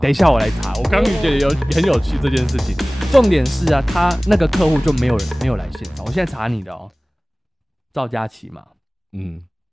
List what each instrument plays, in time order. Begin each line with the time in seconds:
0.19 wobble bass A1, kick, closed hi-hat
0.41 snare
0.63 closed hi-hat
0.75 closed hi-hat
0.85 wobble bass E1, kick, closed hi-hat
1.06 snare, closed hi-hat
1.28 cross-stick
1.40 closed hi-hat
1.50 wobble bass C2, closed hi-hat
1.62 cross-stick
1.72 wobble bass D2, open hi-hat
1.84 cross-stick
1.93 kick, closed hi-hat
2.27 cross-stick
2.37 closed hi-hat
2.49 closed hi-hat
2.59 wobble bass E1, kick, open hi-hat
2.80 wobble bass C2, snare, closed hi-hat
3.02 cross-stick, snare
3.14 cross-stick, closed hi-hat
3.24 closed hi-hat
3.46 open hi-hat
3.67 wobble bass A#1, kick, closed hi-hat
3.89 snare
4.11 closed hi-hat
4.23 closed hi-hat
4.32 wobble bass F1, kick, closed hi-hat
4.54 snare, closed hi-hat
4.76 cross-stick
4.88 closed hi-hat
4.98 wobble bass D2, closed hi-hat
5.10 cross-stick
5.19 wobble bass D2, open hi-hat
5.31 cross-stick
5.41 kick, closed hi-hat
5.75 cross-stick
5.85 closed hi-hat
5.97 closed hi-hat
6.06 wobble bass F1, kick, open hi-hat
6.28 wobble bass D2, snare, closed hi-hat
6.50 cross-stick, snare
6.62 cross-stick, closed hi-hat
6.72 closed hi-hat
6.93 open hi-hat